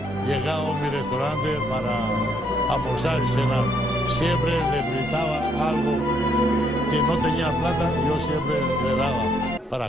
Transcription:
0.00 1.21 G1 soft
0.00 1.21 G2 soft
0.00 0.64 G5 medium
0.04 1.21 B3 soft
0.04 4.77 D4 medium
0.04 0.63 G4 medium
0.65 0.95 A4 medium
0.65 0.94 A5 medium
0.94 1.26 B4 medium
0.94 1.24 B5 medium
1.24 2.42 A1 soft
1.24 2.42 A2 medium
1.24 2.40 F#3 medium
1.24 1.85 C5 medium
1.24 1.84 C6 medium
1.85 2.44 C5 medium
1.85 2.43 C6 medium
2.44 4.78 B1 medium
2.44 4.78 B2 medium
2.44 4.78 G3 medium
2.44 2.85 B4 medium
2.44 2.83 B5 medium
2.85 3.04 A4 medium
2.85 3.04 A5 medium
3.04 3.42 B4 medium
3.04 3.43 B5 medium
3.42 3.62 C5 medium
3.42 3.62 C6 medium
3.62 4.22 D5 medium
3.62 4.21 D6 medium
4.21 4.62 B4 medium
4.21 4.61 B5 medium
4.62 4.82 G4 medium
4.62 4.82 G5 medium
4.81 7.18 D2 medium
4.81 8.40 B3 medium
4.81 5.40 F4 medium
4.81 7.19 F4 medium
4.81 5.41 F5 medium
5.41 5.50 G4 medium
5.41 5.70 G5 medium
5.71 5.80 A4 medium
5.71 6.00 A5 medium
6.00 6.60 B4 medium
6.00 6.59 B5 medium
6.61 7.21 B4 medium
6.61 7.20 B5 medium
7.20 8.44 E1 medium
7.20 8.44 E2 medium
7.20 8.39 E4 medium
7.20 7.62 A4 medium
7.20 7.61 A5 medium
7.62 7.82 G#4 medium
7.62 7.83 G#5 medium
7.82 8.22 A4 medium
7.82 8.23 A5 medium
8.23 8.44 B4 medium
8.23 8.43 B5 medium
8.42 9.58 F1 medium
8.42 9.58 F2 medium
8.42 9.58 A3 medium
8.42 9.58 C4 medium
8.42 9.03 C5 medium
8.42 9.02 C6 medium
9.04 9.44 A4 medium
9.04 9.44 A5 medium
9.44 9.58 F4 medium
9.44 9.58 F5 medium

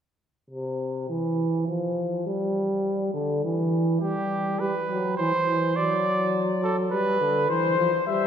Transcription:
0.50 1.06 C3 medium
1.09 1.67 E3 medium
1.68 2.26 F3 medium
2.27 3.13 G3 medium
3.14 3.43 D3 medium
3.44 4.01 E3 medium
4.01 4.59 G3 medium
4.01 4.61 G4 medium
4.60 4.74 G3 medium
4.60 5.17 B4 medium
4.90 5.18 F#3 medium
5.17 5.32 E3 medium
5.17 5.78 C5 medium
5.49 5.76 E3 medium
5.76 6.90 F#3 medium
5.76 6.63 D5 medium
6.63 6.76 A4 medium
6.91 7.20 G3 medium
6.91 7.49 B4 medium
7.21 7.49 D3 medium
7.49 7.77 E3 medium
7.49 8.04 C5 medium
7.49 8.07 C5 medium
7.78 7.91 F3 medium
8.07 8.27 G3 medium
8.07 8.27 C5 medium
8.07 8.27 E5 medium

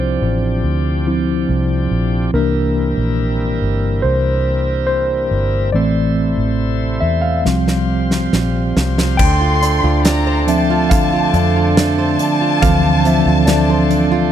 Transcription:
0.00 0.18 C2 medium
0.00 7.42 C3 medium
0.00 0.18 F3 soft
0.00 2.31 F3 soft
0.00 0.19 C4 soft
0.00 2.31 D4 soft
0.00 0.19 E4 soft
0.00 2.31 G4 medium
0.00 2.36 C5 medium
0.22 0.62 A1 medium
0.64 1.45 D2 medium
1.07 1.45 F3 soft
1.07 1.46 C4 soft
1.07 1.46 E4 soft
1.49 1.89 C2 medium
1.91 2.31 A#1 medium
2.34 2.93 C2 medium
2.34 2.90 E3 soft
2.34 5.71 G3 medium
2.34 2.90 A#3 soft
2.34 2.91 D4 soft
2.34 5.71 E4 medium
2.34 4.09 A#4 medium
2.34 5.70 A#4 medium
2.97 3.57 A#1 medium
3.61 4.01 G1 medium
4.02 5.27 C2 medium
4.02 4.85 C5 medium
4.87 5.75 C5 medium
5.31 5.71 G1 medium
5.72 6.34 A1 medium
5.72 6.98 E3 soft
5.72 6.98 A3 soft
5.72 7.44 A3 soft
5.72 6.99 C4 medium
5.72 7.44 E4 medium
5.72 9.17 C5 medium
5.72 6.54 D5 medium
6.38 6.98 A1 medium
7.00 7.42 E2 medium
7.00 7.21 E5 medium
7.22 8.71 F5 medium
7.45 8.28 C2 medium
7.45 9.18 C3 medium
7.45 8.72 F3 soft
7.45 8.72 G3 soft
7.45 9.18 G3 soft
7.45 8.72 C4 soft
7.45 9.18 F4 medium
7.45 snare soft
7.68 snare soft
8.11 snare medium
8.33 8.73 A#1 medium
8.33 snare medium
8.76 9.16 C2 medium
8.76 snare medium
8.98 snare medium
9.17 9.79 D2 loud
9.17 14.32 D3 medium
9.17 10.90 D3 medium
9.17 14.32 A3 medium
9.17 14.32 D4 medium
9.17 14.32 C5 medium
9.17 10.86 G5 loud
9.17 10.01 C6 medium
9.17 kick medium
9.17 crash medium
9.41 9.83 F4 medium
9.63 10.04 D4 medium
9.63 closed hi-hat medium
9.84 11.30 D2 medium
9.84 10.69 F4 medium
10.05 10.47 D4 medium
10.05 10.45 A#5 medium
10.05 snare medium
10.05 closed hi-hat medium
10.27 11.98 C5 medium
10.47 11.73 F3 soft
10.47 11.73 C4 soft
10.47 11.33 D4 medium
10.47 11.73 E5 medium
10.47 11.77 A5 medium
10.47 closed hi-hat medium
10.70 11.12 F4 medium
10.90 12.61 D3 medium
10.90 12.58 F5 medium
10.90 kick medium
10.90 closed hi-hat medium
11.13 11.55 F4 medium
11.34 12.15 F2 medium
11.34 11.76 D4 medium
11.34 closed hi-hat medium
11.56 12.40 F4 medium
11.77 12.19 D4 medium
11.77 14.29 A5 loud
11.77 snare loud
11.77 closed hi-hat medium
11.98 13.70 C5 medium
12.19 13.04 D4 medium
12.19 closed hi-hat medium
12.41 12.83 F4 soft
12.62 13.22 D2 loud
12.62 14.32 D3 medium
12.62 13.01 E3 medium
12.62 13.01 F3 soft
12.62 13.01 C4 soft
12.62 13.50 F5 loud
12.62 kick loud
12.62 closed hi-hat medium
12.84 13.26 F4 medium
13.05 14.28 F3 medium
13.05 14.29 C4 medium
13.05 13.47 D4 medium
13.05 14.29 E5 medium
13.05 closed hi-hat medium
13.26 14.32 D2 medium
13.26 14.10 F4 medium
13.47 13.89 D4 medium
13.47 14.32 D5 medium
13.47 snare loud
13.47 closed hi-hat medium
13.70 14.32 C5 medium
13.90 14.32 D4 medium
13.90 closed hi-hat medium
14.12 14.32 F4 medium

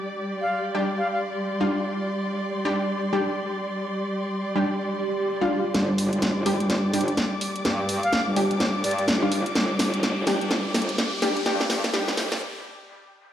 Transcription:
0.00 12.41 G3 medium
0.00 12.41 G4 medium
0.00 12.41 D5 medium
0.00 0.44 D6 medium
0.28 7.40 C6 medium
0.41 0.59 F5 medium
0.75 0.88 G3 medium
0.75 0.88 D4 medium
0.75 0.88 G4 medium
0.98 1.08 F5 medium
1.13 1.19 F5 medium
1.60 1.76 G3 medium
1.60 1.76 D4 medium
1.60 1.76 F4 medium
2.65 2.78 G3 medium
2.65 2.78 D4 medium
2.65 2.78 G4 loud
3.13 3.31 G3 medium
3.13 3.31 D4 medium
3.13 3.31 G4 medium
4.55 4.69 G3 medium
4.55 4.69 D4 medium
4.55 4.69 G4 medium
4.79 swell medium
5.41 5.57 G3 medium
5.41 5.57 D4 medium
5.41 5.57 F4 medium
5.74 6.10 G1 loud
5.74 snare soft
5.74 closed hi-hat medium
5.74 riser medium
5.98 open hi-hat loud
6.13 6.58 G1 loud
6.13 closed hi-hat medium
6.22 12.41 D6 medium
6.22 snare soft
6.22 closed hi-hat medium
6.46 6.59 G3 medium
6.46 6.59 D4 medium
6.46 6.59 G4 loud
6.46 open hi-hat loud
6.60 6.92 G1 medium
6.60 closed hi-hat medium
6.70 snare soft
6.70 closed hi-hat medium
6.94 7.16 G1 medium
6.94 7.12 G3 medium
6.94 7.12 D4 medium
6.94 7.12 G4 medium
6.94 open hi-hat loud
7.01 closed hi-hat medium
7.08 closed hi-hat medium
7.17 snare medium
7.17 closed hi-hat medium
7.41 open hi-hat loud
7.56 closed hi-hat medium
7.65 8.01 G2 loud
7.65 snare medium
7.65 closed hi-hat medium
7.89 open hi-hat loud
8.03 8.21 F5 medium
8.03 closed hi-hat medium
8.13 snare medium
8.13 closed hi-hat medium
8.27 8.49 G1 medium
8.36 8.50 G3 medium
8.36 8.50 D4 medium
8.36 8.50 G4 medium
8.36 open hi-hat loud
8.51 8.83 G1 medium
8.51 closed hi-hat soft
8.60 snare medium
8.60 closed hi-hat medium
8.84 9.06 G2 loud
8.84 8.93 D5 medium
8.84 open hi-hat loud
8.91 closed hi-hat medium
8.98 9.04 D5 medium
8.98 closed hi-hat medium
9.08 9.44 G1 medium
9.08 snare medium
9.08 closed hi-hat medium
9.22 9.38 G3 medium
9.22 9.38 D4 medium
9.22 9.38 F4 medium
9.32 open hi-hat loud
9.46 closed hi-hat medium
9.55 9.91 G1 loud
9.55 snare medium
9.55 closed hi-hat medium
9.79 snare medium
9.79 open hi-hat loud
9.94 10.39 G1 loud
9.94 closed hi-hat medium
10.03 snare medium
10.03 closed hi-hat medium
10.27 10.40 G3 medium
10.27 10.40 D4 medium
10.27 10.40 G4 medium
10.27 snare medium
10.27 open hi-hat loud
10.41 10.73 G1 loud
10.41 closed hi-hat soft
10.51 snare medium
10.51 closed hi-hat medium
10.75 10.97 G1 loud
10.75 snare medium
10.75 open hi-hat loud
10.82 closed hi-hat medium
10.89 closed hi-hat medium
10.98 snare medium
10.98 closed hi-hat medium
11.22 11.35 G3 medium
11.22 11.35 D4 medium
11.22 11.35 G4 loud
11.22 snare medium
11.22 open hi-hat loud
11.37 closed hi-hat soft
11.46 11.82 G2 loud
11.46 11.59 G3 loud
11.46 11.59 D4 medium
11.46 11.59 G4 loud
11.46 snare medium
11.46 closed hi-hat medium
11.60 snare medium
11.70 snare loud
11.70 open hi-hat loud
11.84 snare medium
11.84 closed hi-hat medium
11.94 12.07 G3 loud
11.94 12.07 D4 medium
11.94 12.07 G4 loud
11.94 snare loud
11.94 closed hi-hat medium
12.08 12.30 G1 loud
12.08 snare medium
12.17 snare medium
12.17 open hi-hat loud
12.32 12.41 G1 loud
12.32 snare medium
12.32 closed hi-hat soft

